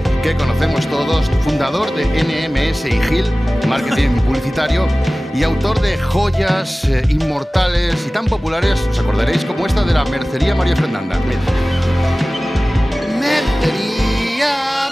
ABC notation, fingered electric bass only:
X:1
M:4/4
L:1/16
Q:"Swing 16ths" 1/4=84
K:Flyd
V:1 name="Fingered electric bass" clef=bass
F,,,4 z2 A,,,2 z3 G,,, z2 G,,, z | A,,,4 z2 A,,,2 z2 C,,2 z2 ^F,,,2 | F,,,4 z2 A,,,2 z3 G,,, z2 G,,, z | A,,,4 z2 A,,,2 z2 C,,2 z2 ^F,,,2 |
F,,,4 z2 A,,,2 z3 G,,, z2 G,,, z |]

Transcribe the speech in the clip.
que conocemos todos, fundador de NMS y Gil, marketing publicitario, y autor de joyas eh, inmortales y tan populares, os acordaréis, como esta de la Mercería María Fernanda. Mira. Mercería